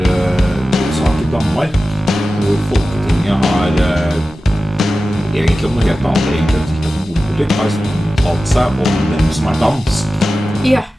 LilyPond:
<<
  \new Staff \with { instrumentName = "Fingered electric bass" } { \clef bass \time 4/4 \key aes \major \tempo 4 = 89 aes,,8. c,8 ees,8 ees,8 r16 aes,,8 aes,8 aes,,8 | aes,,8. c,8 ees,8 ees,8 r16 aes,,8 aes,8 aes,,8 | aes,,8. c,8 ees,8 ees,8 r16 aes,,8 aes,8 aes,,8 | aes,,8. c,8 ees,8 ees,8 r16 aes,,8 aes,8 aes,,8 | }
  \new DrumStaff \with { instrumentName = "Drums" } \drummode { \time 4/4 <hho bd>8 <hho bd>8 <hho sn>8 <hho bd>8 hho8 <hho bd>8 <hho sn>8 hho8 | <hho bd>8 <hho bd>8 <hho sn>8 <hho bd>16 sn16 hho8 <hho bd>8 <hho sn>8 hho8 | <hho bd>8 <hho bd>8 <hho sn>8 <hho bd>8 hho8 <hho bd>8 <hho sn>8 hho8 | <hho bd>8 <hho bd>8 <hho sn>8 <hho bd>8 hho8 <hho bd>8 <hho sn>8 hho8 | }
>>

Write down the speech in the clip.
uh, sak i Danmark. Hvor Folketinget har uh, egentlig om noe helt annet, egentlig et tiltak om boligpolitikk, har uttalt seg om hvem som er dansk. Ja.